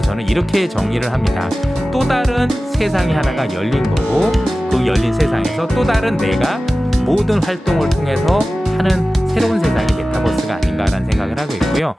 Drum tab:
CC |----------------|----------------|x---------------|----------------|
HH |x-x-x-x-x-x-x-x-|x-x-x-o-x-x-----|--x-x-x-x-x-x-x-|x-x-x-x-x-x-x-x-|
SD |----o------oo---|----o-o----oo---|---oo-o-----o--o|---oo------oo--o|
T2 |----------------|--------------o-|----------------|----------------|
FT |----------------|---------------o|----------------|----------------|
BD |o-o-------o--o--|--o---o-o-o-----|o--o----o-o-----|o-----o-o-------|

CC |----------------|----------------|
HH |x-x-x-x-x-x-x-x-|x-x-x-x-x-x-----|
SD |---oo-o----oo--o|---oo-------oooo|
T2 |----------------|----------------|
FT |----------------|----------------|
BD |o--o----o-o-----|o-----o-o-o-----|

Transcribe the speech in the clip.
저는 이렇게 정리를 합니다. 또 다른 세상이 하나가 열린 거고 음. 그 열린 세상에서 또 다른 내가 모든 활동을 통해서 하는 새로운 세상이 메타버스가 아닌가라는 생각을 하고 있고요.